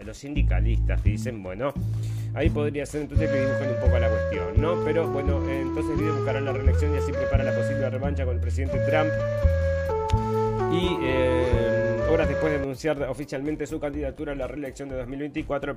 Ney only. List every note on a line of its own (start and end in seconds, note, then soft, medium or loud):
3.16 3.65 C#5 loud
3.63 3.88 D5 medium
3.86 4.35 C#5 medium
4.33 4.55 A4 medium
4.55 5.05 A4 medium
5.03 5.32 F#4 medium
5.30 6.00 E4 medium
5.99 6.30 G#4 medium
6.29 6.38 A4 medium
6.37 6.50 G#4 medium
6.48 6.57 F#4 medium
6.55 6.68 G#4 medium
6.67 6.75 A4 medium
6.74 6.81 B4 medium
6.80 7.15 A4 medium
7.14 7.36 C#5 medium
7.36 7.84 C#5 medium
8.67 8.75 D5 medium
8.73 9.22 C#5 medium
9.20 9.44 D5 medium
9.42 9.92 C#5 medium
9.90 10.13 A4 medium
10.14 10.61 A4 medium
10.60 10.82 F#4 medium
10.82 10.89 E4 medium
10.87 10.99 F#4 medium
10.97 11.54 E4 medium
11.53 11.99 C#5 medium
11.98 12.25 D5 medium
12.24 12.64 C#5 medium